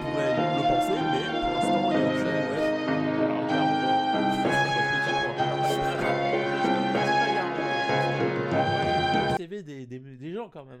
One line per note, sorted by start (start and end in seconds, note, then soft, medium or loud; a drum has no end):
0.00 0.33 D#2 medium
0.00 0.34 D#3 medium
0.00 1.92 D#3 medium
0.00 1.92 A#3 medium
0.00 0.07 D#4 medium
0.00 0.07 F4 medium
0.00 1.92 F4 medium
0.00 0.07 A#4 medium
0.05 0.31 D#4 medium
0.05 0.31 F4 medium
0.05 0.31 A#4 medium
0.05 0.35 D#5 medium
0.37 0.96 D#2 medium
0.37 0.62 D#4 medium
0.37 0.62 F4 medium
0.37 0.62 C5 medium
0.37 1.00 F5 medium
0.69 0.93 D#4 medium
0.69 0.93 F4 medium
0.69 0.93 C#5 medium
0.98 1.59 D#2 medium
0.98 1.24 D#4 medium
0.98 1.24 F4 soft
0.98 1.25 G4 medium
0.98 1.30 G5 medium
1.30 1.56 D#4 medium
1.30 1.56 F4 medium
1.30 1.56 A#4 medium
1.30 1.93 F5 medium
1.62 1.92 G1 medium
1.62 1.87 D#4 medium
1.62 1.87 F4 medium
1.62 1.87 C5 medium
1.92 2.84 G#1 medium
1.92 2.84 G#2 medium
1.92 4.42 C3 medium
1.92 6.91 G#3 medium
1.92 4.42 D#4 medium
1.92 2.18 D#4 medium
1.92 2.18 G#4 medium
1.92 2.18 C5 loud
1.92 2.23 D#5 medium
2.24 2.49 D#4 medium
2.24 2.49 G#4 medium
2.24 2.49 A#4 medium
2.24 2.54 D#5 medium
2.56 2.80 D#4 medium
2.56 2.81 G#4 medium
2.56 2.81 A#4 medium
2.56 3.15 D#5 medium
2.87 3.47 G#1 medium
2.87 3.11 D#4 medium
2.87 3.11 G#4 medium
2.87 3.12 D#5 medium
3.18 3.43 D#4 medium
3.18 3.43 G#4 medium
3.18 3.43 D#5 medium
3.50 4.10 G#1 medium
3.50 3.74 D#4 medium
3.50 3.75 G#4 medium
3.50 3.75 A#4 medium
3.50 4.41 G5 medium
3.82 4.06 D#4 medium
3.82 4.06 G#4 medium
3.82 4.06 C5 medium
4.13 4.43 C2 medium
4.13 4.37 D#4 medium
4.13 4.37 G#4 medium
4.13 4.37 D#5 medium
4.44 5.35 C#2 medium
4.44 5.35 C#3 medium
4.44 9.37 C#4 medium
4.44 4.68 F4 medium
4.44 9.37 F4 medium
4.44 4.68 G#4 medium
4.44 4.69 C#5 loud
4.44 5.07 G#5 loud
4.76 5.00 F4 medium
4.76 5.00 G#4 medium
4.76 5.00 C#5 medium
5.06 5.31 F4 medium
5.06 5.31 G#4 medium
5.06 5.31 C#5 medium
5.06 5.22 G#5 medium
5.38 5.98 C#2 medium
5.38 5.62 F4 medium
5.38 5.62 G#4 medium
5.38 5.63 D#5 medium
5.38 5.98 G5 medium
5.69 5.94 F4 medium
5.69 5.94 G#4 medium
5.69 5.94 C#5 medium
6.01 6.60 C#2 medium
6.01 6.25 F4 medium
6.01 6.25 G#4 medium
6.01 6.25 C5 medium
6.01 6.33 F5 medium
6.33 6.56 F4 medium
6.33 6.57 G#4 medium
6.33 6.57 C#5 medium
6.33 6.96 G5 medium
6.64 6.93 C2 medium
6.64 6.88 F4 medium
6.64 6.88 G#4 medium
6.64 6.88 C5 medium
6.94 7.85 C#2 loud
6.94 7.85 C#3 medium
6.94 9.37 A#3 medium
6.94 7.18 F4 medium
6.94 7.19 G#4 medium
6.94 7.19 C#5 loud
6.94 7.27 G#5 loud
7.27 7.51 F4 medium
7.27 7.51 G#4 medium
7.27 7.51 C#5 medium
7.27 7.42 G#5 medium
7.58 7.82 F4 medium
7.58 7.82 G#4 medium
7.58 7.82 C#5 medium
7.58 8.17 G#5 medium
7.89 8.48 C#2 medium
7.89 8.13 F4 medium
7.89 8.13 G#4 medium
7.89 8.13 C5 medium
8.20 8.44 F4 medium
8.20 8.44 G#4 medium
8.20 8.44 A#4 medium
8.20 high tom soft
8.36 high tom soft
8.52 9.10 C#2 medium
8.52 8.76 F4 medium
8.52 8.76 G#4 medium
8.52 8.76 D#5 medium
8.52 9.37 G5 medium
8.52 mid tom medium
8.67 mid tom medium
8.82 9.07 F4 medium
8.82 9.07 G#4 medium
8.82 9.07 D#5 medium
8.82 mid tom medium
8.98 mid tom medium
9.14 9.37 C#2 medium
9.14 9.37 F4 medium
9.14 9.37 G#4 medium
9.14 9.37 A#4 medium
9.14 floor tom medium
9.30 floor tom medium